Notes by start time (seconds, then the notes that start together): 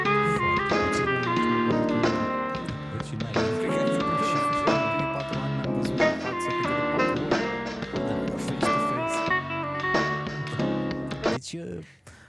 0.05 C#2 G#4, ride
0.36 F4, kick
0.56 G4, kick, ride
0.69 F2 C#3 F3 G#3 C4 D#4 G#4, snare, hi-hat pedal, ride
0.91 snare
1.06 G4
1.23 F4, ride
1.36 D#2, ride
1.67 D#3 F3 G3 A#3 D4, kick, snare
1.72 D#4
1.88 D4, ride
2.03 D#2 C4, snare, hi-hat pedal, ride
2.55 kick, ride
2.69 D2, kick, ride
3.00 kick
3.20 kick, ride
3.34 E2 A3, snare, hi-hat pedal, ride
3.65 D3 E3 F#3 A3 C#4
3.87 ride
4.00 A1 D4, kick, ride
4.34 snare
4.53 ride
4.67 C#2 E4, snare, hi-hat pedal, ride
4.99 kick
5.20 ride
5.32 C#2, ride
5.64 C#3 F3 G#3 C4 D#4, kick
5.85 kick, ride
5.98 F2 D#4, snare, hi-hat pedal, ride
6.19 snare
6.25 G4
6.32 F4
6.50 ride
6.63 D#2 D4, ride
6.94 D#3 F3 G3 A#3 D4, snare
6.98 C4
7.16 ride
7.30 C2 A#3, snare, hi-hat pedal, ride
7.65 snare
7.82 kick, ride
7.93 B1 D3 F#3 A3 B3 C#4, kick, ride
8.28 kick
8.48 kick, ride
8.61 A1, snare, hi-hat pedal, ride
8.66 D4
8.97 E4
9.13 muted upright bass stroke, snare, ride
9.26 F#1, kick, ride
9.30 F#4
9.49 E4
9.63 D4
9.79 F#4, ride
9.94 D2, snare, hi-hat pedal, ride
10.27 kick, snare
10.47 ride
10.58 C#2 C#3 F3 G#3 C4 D#4, ride
10.91 kick
11.11 kick, ride
11.22 F2 A3, snare, hi-hat pedal, ride
11.28 A#3